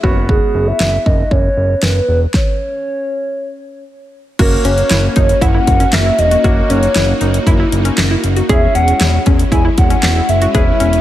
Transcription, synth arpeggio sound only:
4.39 F#4
4.65 C#4
4.90 E4
5.16 D#4
5.42 E4
5.55 E4
5.80 C#4
6.06 E4
6.31 F#4
6.44 F#4
6.70 C#4
6.96 E4
7.21 D#4
7.47 E4
7.60 E4
7.85 C#4
8.11 E4
8.37 F#4
8.49 G#4
8.75 C#4
9.01 E4
9.26 C#4
9.52 E4
9.65 E4
9.90 C#4
10.16 E4
10.42 F#4
10.55 G#4
10.80 C#4

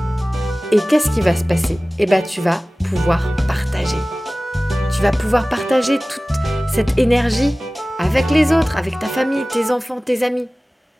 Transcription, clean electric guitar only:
0.34 G4 B4 D5
0.62 G4 B4 D5
1.21 F#4 A4 D5
1.50 F#4 A4 D5
2.08 F#4 A4 D5
2.37 F#4 A4 D5
2.95 F#4 A4 D5
3.23 F#4 A4 D5
3.83 F#4 A4 D5
4.11 F#4 A4 D5
4.70 G4 B4 D5
4.98 G4 B4 D5
5.57 G4 B4 D5
5.85 G4 B4 D5
6.44 G4 B4 D5
6.73 G4 B4 D5
7.32 G4 B4 D5
7.60 G4 B4 D5
8.19 F#4 A4 D5
8.48 F#4 A4 D5
9.06 F#4 A4 D5
9.35 F#4 A4 D5

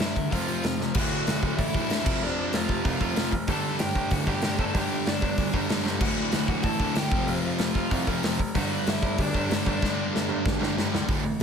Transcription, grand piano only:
0.00 G1
0.16 E1
0.32 F1
0.63 F1
0.79 F1
0.94 D1
1.27 D1
1.42 D1
1.58 A1
1.74 D1
1.88 D1
2.05 F1
2.21 F1
2.54 F1
2.69 F1
2.84 C2
3.01 F1
3.15 F1
3.32 F1
3.48 G1
3.79 G1
3.95 G1
4.11 D1
4.27 G1
4.43 G1
4.58 G1
4.74 G1
5.06 G1
5.22 G1
5.38 D1
5.53 G1
5.68 G1
5.84 G1
6.01 D1
6.32 D1
6.48 D1
6.64 A1
6.79 D1
6.95 D1
7.11 F1
7.26 F1
7.58 F1
7.75 F1
7.91 C2
8.06 F1
8.24 F1
8.40 F1
8.55 G1
8.87 G1
9.02 G1
9.18 D1
9.34 G1
9.50 G1
9.66 G1
9.82 G1
10.13 G1
10.28 G1
10.45 D1
10.60 G1
10.77 G1
10.93 C#2
11.08 D1
11.23 A1

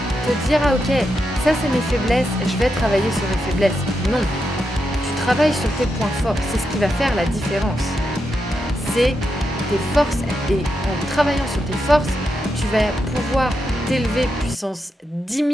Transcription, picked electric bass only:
0.11 B1
0.28 E2
0.46 B1
0.64 B1
0.83 B1
1.00 B1
1.18 F#2
1.36 B1
1.54 B1
1.72 E2
1.91 B1
2.08 B1
2.27 B1
2.43 B1
2.61 F#2
2.79 F#1
2.98 F#1
3.16 B1
3.33 F#1
3.52 F#1
3.70 F#1
3.87 F#1
4.05 C#2
4.24 F#1
4.39 F#1
4.58 B1
4.76 F#1
4.94 F#1
5.30 F#1
5.66 D#1
5.83 D#1
6.01 C#2
6.19 D#1
6.37 F#1
6.55 D#1
6.71 D#1
6.91 A#1
7.09 D#1
7.27 D#1
7.41 C#2
7.62 D#1
7.79 F#1
7.98 D#1
8.14 D#1
8.33 A#1
8.52 D#1
8.70 D#1
8.86 C#2
9.06 D#1
9.23 F#1
9.41 D#1
9.58 F#1
9.95 D#1
10.12 D#1
10.29 C#2
10.48 D#1
10.66 F#1
10.84 D#1
11.02 F#1
11.37 D#1
11.55 D#1
11.72 C#2
11.91 D#1
12.09 F#1
12.26 D#1
12.45 D#1
12.62 A#1
12.80 D#1
12.98 D#1
13.14 C#2
13.34 D#1
13.52 F#1
13.69 D#1
13.88 D#1
14.05 A#1
14.23 D#1

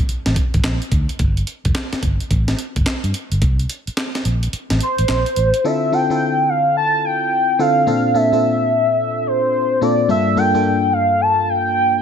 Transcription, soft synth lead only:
4.82 C5
5.66 E5
5.94 G5
6.49 F5
6.77 A5
7.05 G5
7.60 F5
8.16 E5
9.27 C5
9.82 D5
10.10 E5
10.38 G5
10.93 F5
11.21 A5
11.49 G5

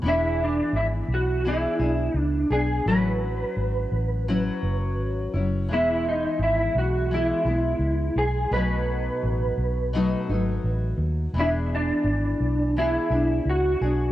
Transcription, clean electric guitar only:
0.08 E4
0.43 D4
0.76 E4
1.14 F#4
1.48 E4
2.18 D4
2.52 G#4
2.88 B4
5.73 E4
6.08 D#4
6.43 E4
6.78 F#4
7.14 E4
8.18 G#4
8.53 B4
11.40 E4
11.75 D4
12.78 E4
13.50 F#4

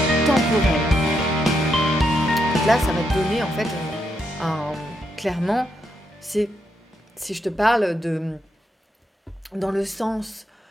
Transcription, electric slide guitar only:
0.09 D#5
0.37 F5
0.92 G5
1.47 G5
1.73 C6
2.01 A#5
2.28 A#5
2.56 A5
3.11 G5
3.66 G5
3.92 D#5
4.21 F5
4.47 F5
4.74 A5
5.02 F5
5.29 G5
5.58 G5
5.85 F5
6.12 D5
6.39 A#4
7.21 C5
7.48 D5

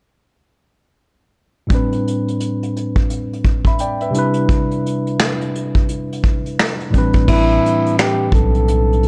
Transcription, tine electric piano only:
1.67 A2 G3 C4
1.73 D4 B4
3.67 E5 B5
3.80 D5 G5
4.02 B4 E5
4.11 C3 G3
4.15 D4 E4 B4
6.90 A2 E3 G3
6.95 C4 D4 B4
7.25 A2 E3 G3
7.30 C4 D4 B4

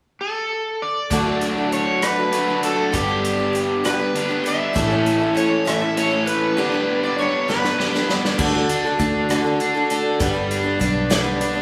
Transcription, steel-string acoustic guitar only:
1.10 D3 A3 D4 F#4 A4
1.26 D4 F#4 A4
1.57 D4 F#4 A4
1.72 A3 D4 F#4 A4
2.03 D3 A3 D4 F#4 A4
2.16 D4 F#4 A4
2.48 D4 F#4 A4
2.63 A3 D4 F#4 A4
2.92 G2 D3 G3 B3 D4 G4
3.08 G3 B3 D4 G4
3.38 G3 B3 D4 G4
3.53 G3 B3 D4 G4
3.84 G2 D3 G3 B3 D4 G4
3.99 G3 B3 D4 G4
4.29 G3 B3 D4 G4
4.44 G3 B3 D4 G4
4.73 A2 E3 A3 C#4 E4 A4
4.90 A3 C#4 E4 A4
5.20 A3 C#4 E4 A4
5.35 A3 C#4 E4 A4
5.65 A2 E3 A3 C#4 E4 A4
5.80 A3 C#4 E4 A4
6.10 A3 C#4 E4 A4
6.26 A3 C#4 E4 A4
6.57 G2 D3 G3 B3 D4 B4
6.72 G3 B3 D4 B4
7.03 G3 B3 D4 B4
7.18 G3 B3 D4 B4
7.48 G2 D3 G3 B3 D4 B4
7.63 G3 B3 D4 B4
7.93 G3 B3 D4 B4
8.09 G3 B3 D4 B4
8.38 D3 A3 D4 F#4 A4
8.54 D4 F#4 A4
8.84 D4 F#4 A4
8.99 A3 D4 F#4 A4
9.29 D3 A3 D4 F#4 A4
9.44 D4 F#4 A4
9.75 D4 F#4 A4
9.90 A3 D4 F#4 A4
10.20 G2 D3 G3 B3 D4 B4
10.33 G3 B3 D4 B4
10.63 G3 B3 D4 B4
10.79 G3 B3 D4 B4
11.10 G2 D3 G3 B3 D4 B4
11.24 G3 B3 D4 B4
11.53 G3 B3 D4 B4

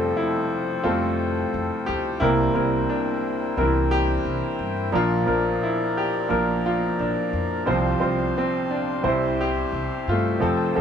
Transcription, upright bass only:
Already playing: F2
0.84 F2
1.54 F2
1.88 D2
2.21 C2
2.55 C2
3.57 C2
4.25 C2
4.59 G2
4.92 A#1
5.27 A#1
6.30 A#1
6.99 A#1
7.33 F2
7.67 C2
8.02 C2
9.04 C2
9.72 C2
10.07 G2
10.42 F2
10.77 F2

